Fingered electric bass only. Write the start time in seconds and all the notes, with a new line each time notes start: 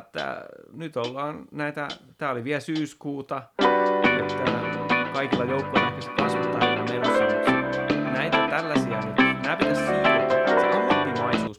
4.05 G1
4.47 A1
5.34 G1
5.77 G1
6.19 A1
7.48 C2
7.90 D2
8.76 C2
9.20 C2
9.62 D2
10.91 G1
11.34 A1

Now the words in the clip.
Tää, nyt ollaan näitä, tämä oli vielä syyskuuta, että kaikilla joukkoilla ehkä se kasvutarina menossa, mutta näitä tällaisia nyt, nämä pitäisi siivota. Se ammattimaisuus